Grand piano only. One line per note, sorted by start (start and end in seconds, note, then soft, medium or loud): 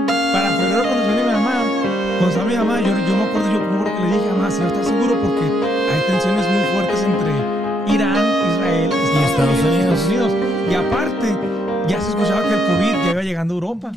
0.00 0.84 C#4 medium
0.08 0.32 A#3 medium
0.34 0.57 G#3 medium
0.59 0.83 A#3 loud
0.84 1.08 C#4 medium
1.09 1.33 F4 loud
1.34 1.58 C#4 loud
1.59 1.74 A#3 medium
1.84 2.08 G3 loud
2.09 2.33 A#3 medium
2.35 2.49 C4 medium
2.60 2.84 D#4 medium
2.85 3.09 C4 loud
3.10 3.34 A#3 medium
3.35 3.59 D#4 loud
3.60 3.84 G3 medium
3.86 4.10 G#3 loud
4.11 4.35 A#3 medium
4.36 4.50 C#4 medium
4.61 4.85 F4 medium
4.86 5.10 C#4 loud
5.11 5.36 A#3 medium
5.37 5.61 G#3 medium
5.62 5.86 A#3 loud
5.87 6.11 F4 medium
6.13 6.37 G#4 loud
6.38 6.62 F4 loud
6.63 6.78 C4 medium
6.88 7.12 G#3 loud
7.13 7.38 C4 medium
7.39 7.53 F4 medium
7.64 7.88 G#4 medium
7.89 8.13 C#4 loud
8.15 8.39 A#3 medium
8.40 8.64 G#3 medium
8.65 8.89 A#3 loud
8.90 9.14 C#4 medium
9.16 9.40 F4 loud
9.41 9.65 C#4 loud
9.66 9.80 A#3 medium
9.91 10.15 G3 loud
10.16 10.40 A#3 medium
10.42 10.56 C4 medium
10.67 10.91 D#4 medium
10.92 11.16 C4 medium
11.18 11.41 A#3 medium
11.42 11.66 G3 medium
11.68 11.92 A#3 medium
11.93 12.17 G#3 loud
12.18 12.42 A#3 medium
12.44 12.58 C#4 medium
12.69 12.92 F4 medium
12.94 13.13 C#4 loud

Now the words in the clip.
Para febrero, cuando se viene mi mamá, cuando estaba mi mamá, yo, yo me acuerdo, yo me acuerdo que le dije, mamá, si yo estás seguro porque hay tensiones muy fuertes entre Irán, Israel, Estados, Estados Unidos, y Unidos. Estados Unidos. Y aparte, ya se escuchaba que el COVID ya iba llegando a Europa.